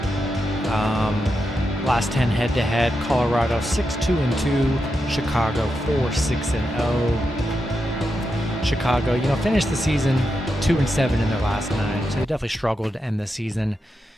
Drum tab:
CC |x-x-x-x-x-x-x-x-|x-x-x-x-x-x-x-x-|x-x-x-x-x-x-x-x-|x-x-x-x-x-x-x-x-|
SD |----o-------oo--|----o-------oo--|----o-------oo--|----o-------oo--|
FT |----------------|----------------|----------------|----------------|
BD |o-------o-o---oo|o-------o-o---oo|o-------o-o---oo|o-------o-o---oo|

CC |x-x-x-x-x-x-x---|
SD |----o-------o-o-|
FT |---------------o|
BD |o-------o-o-----|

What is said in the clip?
Um, last 10 head to head, Colorado 6 2 and 2, Chicago 4 6 and 0. Chicago, you know, finished the season 2 and 7 in their last 9, so they definitely struggled to end the season.